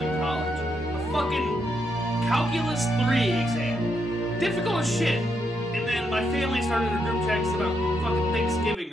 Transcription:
Already playing: double bass section D#2, cello section D#3, viola section F#3, french horn section A#4, violin section A#4, flute F#5
0.02 violin section C#4
0.55 viola section F#3, violin section D#4, french horn section G#4
1.08 viola section G#3, french horn section F#4, flute B5
1.62 double bass section A#1, cello section A#2, viola section A#3, french horn section D4, violin section F4 D5, flute A#5
2.45 flute G#5
2.70 viola section A#3, violin section D4 D5, flute F#5
3.28 flute F5
3.55 flute D#5
3.79 viola section F3, violin section D4 A#4, french horn section F4, flute D5
4.34 viola section F#3
4.86 viola section G#3, violin section F4, french horn section A#4
5.39 viola section A#3, french horn section G#4
5.92 double bass section D#2, cello section D#2, viola section A#3, french horn section F#4, violin section F#4 A#4, flute F#5
6.46 flute G#5
6.98 viola section F#3, french horn section F#4, violin section A#4, flute A#5
7.78 flute B5
8.03 viola section F#3, french horn section A#4, violin section A#4, flute A#5
8.57 viola section G#3, french horn section G#4

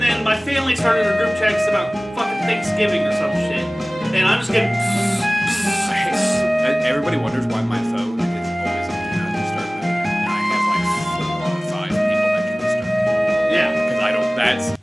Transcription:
Already playing: nylon-string guitar D#3, flute C5
0.08 upright bass D#2, nylon-string guitar C4 D#4 G#4, cross-stick, snare
0.32 upright bass F1, snare
0.56 kick, snare
0.78 upright bass F1, nylon-string guitar F3 C4 D#4 G#4, flute D#5, kick, cross-stick, snare
1.02 snare
1.23 nylon-string guitar C4 D#4 G#4, snare
1.48 upright bass C2, flute D#5, kick, cross-stick, snare
1.70 upright bass C2, nylon-string guitar C3, kick, snare
1.93 upright bass C2, nylon-string guitar C4 D#4 G#4, snare
2.17 flute G5, cross-stick, snare
2.39 nylon-string guitar F3 C4 D#4, kick, snare
2.43 flute F5
2.62 upright bass G#1, nylon-string guitar G#2, flute D#5, kick, snare
2.87 snare
3.08 violin section G#4, cross-stick, snare
3.32 upright bass D#2, nylon-string guitar F3 C4 D#4, violin section A#4, kick, snare
3.55 upright bass D#2, nylon-string guitar D#3, violin section C5, kick, snare
3.78 upright bass D#2, violin section C5, cross-stick, snare
4.00 upright bass B1, nylon-string guitar D#3 A3 C#4, violin section B4, snare
4.26 kick, snare
4.48 upright bass A#1, nylon-string guitar A#2 G#3 D4 G4, kick, cross-stick, snare
4.52 flute F5
4.73 snare
4.94 nylon-string guitar G#3 D4 G4, snare
5.18 upright bass F2, flute G#5, kick, cross-stick, snare
5.41 nylon-string guitar F2, upright bass F2, kick, snare
5.63 upright bass F2, nylon-string guitar G#3 D4 G4, flute G5, snare
5.88 flute G5, cross-stick, snare
6.10 nylon-string guitar A#3 C#4 G#4, flute D#5, kick, snare
6.34 upright bass D#2, nylon-string guitar D#3, kick, snare
6.57 snare
6.80 cross-stick, snare
7.02 upright bass A#1, nylon-string guitar A#3 C#4 G#4, kick, snare
7.25 upright bass A#1, nylon-string guitar A#2, kick, snare
7.49 upright bass A#1, cross-stick, snare
7.71 nylon-string guitar A#3 C#4 G#4, snare
7.96 kick, snare
8.17 upright bass F2, nylon-string guitar F3 C4 D#4 G#4, kick, cross-stick, snare
8.22 flute F5
8.43 snare
8.64 nylon-string guitar C4 D#4 G#4, snare
8.89 upright bass G#1, flute G#5, kick, cross-stick, snare
9.10 upright bass G#1, nylon-string guitar F3, kick, snare
9.34 upright bass G#1, nylon-string guitar C4 D#4 G#4, flute G5, snare
9.58 cross-stick, snare
9.81 nylon-string guitar F3 C4 D#4, flute F5, kick, snare
10.04 nylon-string guitar G#2, upright bass G#2, flute G#5, kick, snare
10.27 flute C6, snare
10.51 cross-stick, snare
10.74 upright bass D#2, nylon-string guitar F3 C4 D#4, violin section G#4, kick, snare
10.96 upright bass D#2, nylon-string guitar D#3, violin section F5, kick, snare
11.19 upright bass D#2, cross-stick, snare
11.44 nylon-string guitar F3 C4 D#4, violin section D#5, snare
11.67 kick, snare
11.90 nylon-string guitar G#2 F#3 A#3 D#4, upright bass G#2, flute D#5, kick, cross-stick, snare
12.13 snare
12.35 nylon-string guitar F#3 A#3 D#4, snare
12.59 upright bass B1, flute D#5, kick, cross-stick, snare
12.81 upright bass B1, nylon-string guitar G#2, flute D#5, kick, snare
13.04 upright bass D#2, nylon-string guitar B3 E4 G#4, snare
13.27 upright bass C#2, violin section B4, cross-stick, snare
13.50 nylon-string guitar A#3 D#4 G4, violin section C#5, kick, snare
13.74 upright bass C2, nylon-string guitar C3, violin section C5, kick, snare
13.98 snare
14.22 cross-stick, snare
14.43 upright bass G2, nylon-string guitar A#3 D#4 G4, violin section A#4, kick, snare
14.66 nylon-string guitar G2, upright bass G2, kick, snare

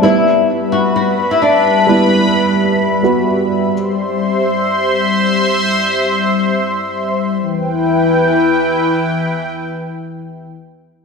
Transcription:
Already playing: analog synth pad G3 E5
0.02 grand piano G3 B3 E4, nylon-string guitar E4, analog synth pad B4 B5
0.72 nylon-string guitar F#4
0.96 nylon-string guitar F#4
1.31 nylon-string guitar E4
1.42 nylon-string guitar D4
1.87 grand piano G3 B3 E4
3.03 grand piano G3 B3 F#4
3.72 analog synth pad C5 E5 C6
7.42 analog synth pad E3 E4 B4 G5

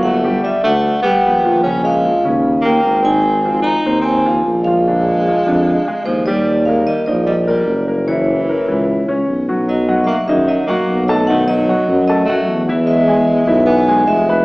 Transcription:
Already playing: tuba G1, grand piano F#3 F#4
0.03 tenor saxophone A3, vibraphone F#5
0.24 grand piano G3 G4
0.43 tenor saxophone G3, vibraphone E5
0.64 tuba D2, tenor saxophone A3, grand piano D4 D5, vibraphone F#5
1.02 grand piano G3 G4, tenor saxophone B3, vibraphone G5
1.24 tuba A#1
1.44 grand piano F3 F4
1.63 grand piano C#3 C#4, tenor saxophone C#4, vibraphone G#5
1.84 tenor saxophone G#3, vibraphone F5
2.05 grand piano F3 F4
2.24 tuba D#2, grand piano C#3 C#4
2.61 tenor saxophone A#3
2.65 grand piano A#3 A#4, vibraphone G5
2.84 tuba G#1
3.02 grand piano D#3 D#4, tenor saxophone C4, vibraphone G#5
3.45 grand piano F3 F4
3.62 tenor saxophone D#4, vibraphone A#5
3.86 tuba D#2, grand piano C4 C5
4.01 tenor saxophone C4, vibraphone G#5
4.26 grand piano F3 F4
4.46 tuba A#1
4.63 tenor saxophone G#3, vibraphone F5
4.67 grand piano F3 F4
4.88 grand piano D3 D4
5.27 grand piano F3 F4
5.46 tuba F2, grand piano D3 D4
5.88 grand piano G#3 G#4
6.05 tuba D#2, tenor saxophone F3, vibraphone C5
6.26 tenor saxophone G3, grand piano G3 G4, vibraphone D5
6.65 tenor saxophone G#3, grand piano A#3 A#4, vibraphone F5
6.87 tenor saxophone G3, vibraphone D#5
7.06 tuba A#1, tenor saxophone F3, grand piano D#4 D#5, vibraphone D5
7.26 tenor saxophone G3, vibraphone D#5
7.47 tenor saxophone G3, grand piano A#3 A#4, vibraphone D5
7.67 tuba F#1
7.88 grand piano A#3 A#4
8.07 tenor saxophone E3, grand piano E3 E4, vibraphone C#5
8.49 grand piano A#3 A#4
8.67 tuba C#2, grand piano E3 E4
9.08 tuba C#2, grand piano C#4 C#5
9.28 tuba B1
9.49 grand piano F#3 F#4
9.68 tenor saxophone F#3, vibraphone D#5
9.88 grand piano F#3 F#4 F#5
10.03 tenor saxophone G#3 A#3, vibraphone E5
10.09 vibraphone F#5
10.27 tuba F#2, grand piano D#3 D#4 D#5, tenor saxophone G#3, vibraphone E5
10.47 tenor saxophone F#3, vibraphone D#5
10.67 grand piano F#3 F#4 F#5, tenor saxophone A#3, vibraphone F#5
10.88 tuba B1
11.06 tenor saxophone F#3, grand piano A3 A4 A5, vibraphone D#5
11.27 grand piano D#3 D#4 D#5, tenor saxophone A3, vibraphone F#5
11.46 tenor saxophone F#3, vibraphone D#5
11.69 grand piano F#3 F#4 F#5
11.88 tuba F#2
12.06 tenor saxophone F#3, grand piano A3 A4 A5, vibraphone D#5
12.25 tuba F#2, grand piano F#3 F#4, tenor saxophone A3, vibraphone F#5
12.30 grand piano F#5
12.48 tuba E2
12.68 grand piano E3 E4 E5
12.85 tenor saxophone G#3, vibraphone E5
13.08 grand piano G#3 G#4 G#5
13.47 tuba B1, grand piano E3 E4 E5
13.66 tenor saxophone B3, vibraphone G#5
13.88 grand piano G#3 G#4 G#5
14.06 tuba F1, tenor saxophone G#3, vibraphone E5
14.29 grand piano B3 B4 B5

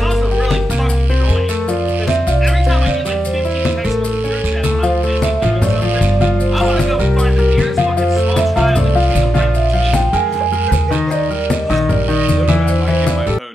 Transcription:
Already playing: upright bass G1, grand piano A#3 A#4, vibraphone A#4
0.11 high conga, long guiro, maracas
0.31 grand piano G4 G5, high conga, maracas
0.50 high conga, short guiro, maracas
0.70 upright bass C2, grand piano A#3 A#4, short guiro, maracas
0.89 high conga, long guiro, maracas
1.09 grand piano C4 C5, high conga, maracas
1.29 upright bass F2, vibraphone A#4, high conga, short guiro, maracas
1.49 grand piano A3 A4, short guiro, maracas
1.68 grand piano F3 F4, vibraphone D5, high conga, long guiro, maracas
1.88 high conga, maracas
2.07 grand piano C4 C5, vibraphone E5, high conga, short guiro, maracas
2.27 upright bass C2, grand piano F4 F5, vibraphone D5, high conga, short guiro, maracas
2.47 vibraphone F5, high conga, long guiro, maracas
2.66 grand piano C4 C5, high conga, maracas
2.86 upright bass E2, vibraphone D5, high conga, short guiro, maracas
3.05 grand piano G3 G4, high conga, short guiro, maracas
3.25 vibraphone C5, high conga, long guiro, maracas
3.45 grand piano E4 E5, high conga, maracas
3.65 high conga, short guiro, maracas
3.84 upright bass A1, grand piano A3 A4, vibraphone A#4, short guiro, maracas
4.04 vibraphone A4, high conga, long guiro, maracas
4.24 grand piano C#4 C#5, high conga, maracas
4.44 upright bass D2, high conga, short guiro, maracas
4.63 grand piano A3 A4, high conga, short guiro, maracas
4.83 grand piano F3 F4 F5, vibraphone C5, high conga, long guiro, maracas
5.03 grand piano A3 A4 C5, high conga, maracas
5.22 vibraphone E5, high conga, short guiro, maracas
5.42 upright bass A1, grand piano F3 F4 F5, short guiro, maracas
5.55 vibraphone C#5
5.62 grand piano A3 A4 C5, vibraphone D5, high conga, low conga, long guiro, maracas
5.81 grand piano F3 F4 F5, high conga, maracas
6.01 upright bass G1, vibraphone D5, high conga, short guiro, maracas
6.20 grand piano F3 F4 F5, high conga, short guiro, maracas
6.40 vibraphone C5, high conga, long guiro, maracas
6.60 grand piano F3 F4 F5, vibraphone C5, high conga, maracas
6.79 vibraphone D5, high conga, short guiro, maracas
6.99 upright bass C2, grand piano G3 G4 A#4, vibraphone A#4, high conga, short guiro, maracas
7.19 high conga, long guiro, maracas
7.38 grand piano G3 G4 A#4, high conga, maracas
7.58 upright bass F2, high conga, short guiro, maracas
7.77 grand piano F3 F4 F5, high conga, short guiro, maracas
7.97 grand piano F3 F4 F5, vibraphone C5, high conga, long guiro, maracas
8.16 grand piano A3 A4 C5, high conga, maracas
8.36 vibraphone E5, high conga, short guiro, maracas
8.56 upright bass C2, grand piano F3 F4 F5, short guiro, maracas
8.76 grand piano A3 A4 C5, vibraphone D5, high conga, low conga, long guiro, maracas
8.95 grand piano F3 F4 F5, high conga, maracas
9.15 upright bass A#1, vibraphone D5, high conga, short guiro, maracas
9.34 grand piano F3 F4 F5, high conga, short guiro, maracas
9.54 vibraphone E5, high conga, long guiro, maracas
9.73 grand piano F3 F4 F5, vibraphone F5, high conga, maracas
9.93 vibraphone G5, high conga, short guiro, maracas
10.12 upright bass F2, grand piano G#3 G#4 A#4, vibraphone G#5, high conga, short guiro, maracas
10.32 high conga, long guiro, maracas
10.52 grand piano G#3 G#4 A#4, high conga, maracas
10.71 upright bass D#2, high conga, short guiro, maracas
10.90 grand piano D#3 D#4 D#5, high conga, short guiro, maracas
11.10 grand piano D#3 D#4 D#5, vibraphone D5, high conga, long guiro, maracas
11.30 grand piano G3 G4 A#4, high conga, maracas
11.50 vibraphone D#5, high conga, short guiro, maracas
11.69 upright bass A#1, grand piano D#3 D#4 D#5, short guiro, maracas
11.89 grand piano G3 G4 A#4, vibraphone D5, high conga, low conga, long guiro, maracas
12.08 grand piano D#3 D#4 D#5, high conga, maracas
12.28 upright bass E2, vibraphone D5, high conga, short guiro, maracas
12.48 grand piano E3 E4 E5, high conga, short guiro, maracas
12.67 vibraphone C5, high conga, long guiro, maracas
12.87 grand piano E3 E4 E5, vibraphone C5, high conga, maracas
13.07 vibraphone D5, high conga, short guiro, maracas
13.26 upright bass A1, grand piano G3 G4 A4, vibraphone A4, high conga, short guiro, maracas

